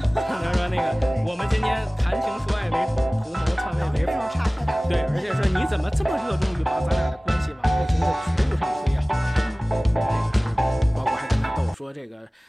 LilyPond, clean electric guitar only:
\new Staff \with { instrumentName = "Clean electric guitar" } { \time 4/4 \key a \dorian \tempo 4 = 122 r16 <c' g' b' e''>16 <c' g' b' e''>16 r8. <c' g' b' e''>8 <c' g' b' e''>8 r16 <c' g' b' e''>16 r16 <c' g' b' fis''>8 r16 | r16 <c' g' b' e''>16 <c' g' b' e''>16 r8. <c' g' b' e''>8 <c' g' b' e''>8 r16 <c' g' b' e''>16 r16 <c' g' b' fis''>8 r16 | r16 <c' fis' a' e''>16 <c' fis' a' e''>16 r8. <c' fis' a' e''>8 <c' fis' a' e''>8 r16 <c' fis' a' e''>16 r16 <c' fis' a' fis''>8 r16 | r16 <c' fis' a' e''>16 <c' fis' a' e''>16 r8. <c' fis' a' e''>8 <c' fis' a' e''>8 r16 <c' fis' a' e''>8 r16 <c' fis' a' fis''>8 |
r16 <g d' fis' a'>16 <g d' fis' a'>16 r8. <g d' fis' a'>16 <g d' fis' a'>16 r8 <g d' fis' a'>16 <g d' fis' a'>16 <g d' fis' a'>8 r16 <g c' e' a'>16 | r16 <g c' e' a'>16 <g c' e' a'>16 r8. <g c' e' a'>16 <g c' e' a'>16 r8 <g c' e' a'>16 <g c' e' a'>16 r16 <g c' e' a'>8 r16 | }